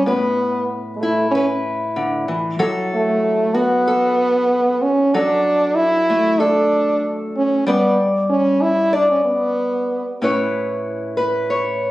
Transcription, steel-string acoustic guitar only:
0.06 2.61 A2 medium
0.06 1.34 B4 medium
1.03 3.54 E4 medium
1.35 2.58 B4 medium
1.96 2.28 D3 medium
2.28 2.59 E3 medium
2.59 5.10 F#3 medium
2.59 3.87 A4 medium
3.54 5.10 F#4 medium
3.87 5.14 A4 medium
5.14 7.64 F#3 medium
5.14 6.39 A4 medium
6.10 7.66 A3 medium
6.40 7.67 A4 medium
7.67 10.20 G3 medium
7.67 8.92 D5 medium
8.93 10.17 D5 medium
10.22 11.90 A2 medium
10.22 11.90 C#4 medium
10.22 11.90 E4 medium
10.22 11.16 B4 medium
10.22 11.49 C#5 medium
11.17 11.90 B4 medium
11.50 11.90 C#5 medium

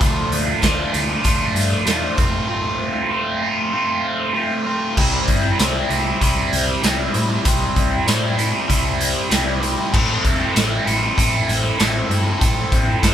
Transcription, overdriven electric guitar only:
0.00 0.61 F3 medium
0.00 0.62 A3 loud
0.00 0.61 D4 loud
0.00 0.62 F4 medium
0.61 0.92 F3 medium
0.61 0.93 A3 medium
0.61 0.93 D4 loud
0.61 0.94 F4 loud
0.93 1.23 F3 medium
0.93 1.24 A3 medium
0.93 1.24 D4 medium
0.93 1.24 F4 loud
1.24 1.85 F3 loud
1.24 1.86 A3 loud
1.24 1.86 D4 loud
1.24 1.87 F4 medium
1.86 2.16 F3 medium
1.86 2.16 A3 medium
1.86 2.17 D4 medium
1.86 2.17 F4 medium
2.17 2.47 A3 loud
2.17 2.48 C4 medium
2.17 2.48 F4 loud
2.48 3.09 A3 medium
2.48 3.10 C4 loud
2.48 3.10 F4 loud
3.11 3.41 A3 medium
3.11 3.41 C4 loud
3.11 3.42 F4 medium
3.42 3.72 A3 medium
3.42 3.72 C4 medium
3.42 3.73 F4 medium
3.73 4.33 A3 loud
3.73 4.33 C4 loud
3.73 4.34 F4 loud
4.34 4.65 A3 medium
4.34 4.65 C4 medium
4.34 4.66 F4 medium
4.66 4.95 A3 loud
4.66 4.96 C4 medium
4.66 4.96 F4 loud
4.97 5.59 G3 loud
4.97 5.60 C4 medium
4.97 5.60 E4 loud
5.60 5.89 G3 medium
5.60 5.90 C4 medium
5.60 5.90 E4 medium
5.90 6.21 G3 medium
5.90 6.21 C4 medium
5.90 6.22 E4 loud
6.22 6.82 G3 medium
6.22 6.83 C4 medium
6.22 6.84 E4 loud
6.82 7.14 G3 medium
6.82 7.14 C4 medium
6.82 7.15 E4 loud
7.14 7.44 G3 medium
7.14 7.45 C4 loud
7.14 7.45 E4 loud
7.45 8.06 G3 loud
7.45 8.07 C4 loud
7.45 8.07 E4 loud
8.07 8.37 G3 medium
8.07 8.38 C4 loud
8.07 8.38 E4 loud
8.38 8.68 G3 medium
8.38 8.68 C4 medium
8.38 8.68 E4 loud
8.68 9.30 G3 medium
8.68 9.30 C4 loud
8.68 9.31 E4 loud
9.30 9.61 G3 medium
9.30 9.61 C4 loud
9.30 9.62 E4 medium
9.61 9.97 G3 loud
9.61 9.92 C4 loud
9.61 9.93 E4 loud
9.93 10.55 C4 loud
9.93 10.55 E4 loud
9.93 10.56 A4 loud
10.55 10.86 C4 medium
10.55 10.86 E4 loud
10.55 10.87 A4 loud
10.86 11.16 C4 loud
10.86 11.17 E4 medium
10.86 11.16 A4 medium
11.16 11.78 C4 loud
11.16 11.78 E4 loud
11.16 11.78 A4 loud
11.78 12.09 C4 medium
11.78 12.10 E4 loud
11.78 12.09 A4 loud
12.09 12.40 C4 loud
12.09 12.40 E4 loud
12.09 12.40 A4 loud
12.41 13.02 C4 loud
12.41 13.03 E4 loud
12.41 13.03 A4 loud
13.03 13.14 C4 medium
13.03 13.14 E4 loud
13.03 13.14 A4 loud

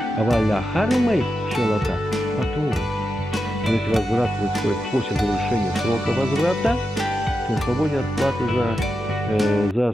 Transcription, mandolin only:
0.00 0.33 G4 medium
0.33 0.88 D5 loud
0.94 1.55 B4 medium
1.55 1.84 A4 loud
1.85 2.70 A4 loud
2.76 3.35 B4 loud
3.37 3.66 B4 loud
3.66 3.96 D5 loud
3.96 4.58 F#5 loud
4.58 5.19 B4 loud
5.19 5.79 F#5 loud
5.79 6.39 D5 loud
6.39 6.95 B4 loud
7.00 7.61 G4 loud
7.61 8.21 D5 loud
8.22 8.81 B4 loud
8.82 9.67 D5 loud

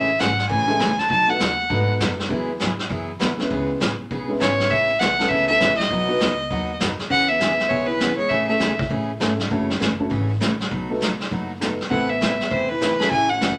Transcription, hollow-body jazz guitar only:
7.10 7.29 C#4 medium
7.29 7.69 B3 medium
7.69 7.89 G#3 medium
7.88 8.18 E3 medium
8.18 8.30 G#3 medium
8.30 8.49 A3 medium
8.50 8.77 A3 medium
11.91 12.10 C4 medium
12.10 12.51 B3 medium
12.51 12.70 A3 medium
12.71 13.00 E3 medium
13.00 13.11 G#4 medium
13.12 13.31 E4 medium
13.31 13.59 C#4 medium

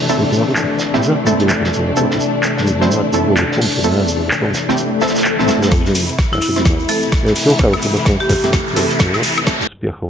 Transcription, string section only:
0.00 5.68 C3 medium
0.00 5.68 E3 medium
0.00 5.68 A3 medium
0.00 5.68 D4 medium
5.72 9.67 C3 medium
5.72 9.67 E3 medium
5.72 9.43 E4 medium
9.47 9.67 D4 medium

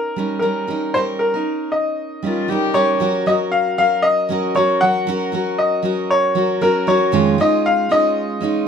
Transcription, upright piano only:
0.00 0.38 A#4 medium
0.39 0.89 A#4 medium
0.94 1.00 C5 medium
1.19 1.68 A#4 medium
1.72 2.71 D#5 medium
2.74 3.28 C#5 loud
3.27 3.33 D#5 medium
3.52 3.77 F5 medium
3.78 4.05 F5 loud
4.02 4.51 D#5 loud
4.56 4.82 C#5 loud
4.81 5.60 F#5 loud
5.58 6.11 D#5 medium
6.10 6.63 C#5 loud
6.62 6.88 A#4 medium
6.88 7.35 C#5 medium
7.41 7.66 D#5 loud
7.66 7.89 F5 loud
7.92 8.68 D#5 loud

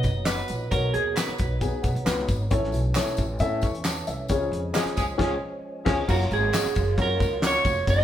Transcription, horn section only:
4.75 4.82 F3 medium
4.75 4.82 G#3 medium
4.75 4.82 C#4 medium
4.75 4.82 G#4 loud
4.96 5.04 F3 medium
4.96 5.04 G#3 loud
4.96 5.04 C#4 medium
4.96 5.04 G#4 loud
5.19 5.31 F3 loud
5.19 5.31 G#3 medium
5.19 5.31 C#4 loud
5.19 5.31 G#4 loud
5.84 5.96 F3 loud
5.84 5.96 G#3 medium
5.84 5.97 C#4 medium
5.84 5.96 G#4 loud
6.08 6.40 F#3 loud
6.08 6.40 A#3 loud
6.08 6.40 F4 loud
6.08 6.40 A#4 loud

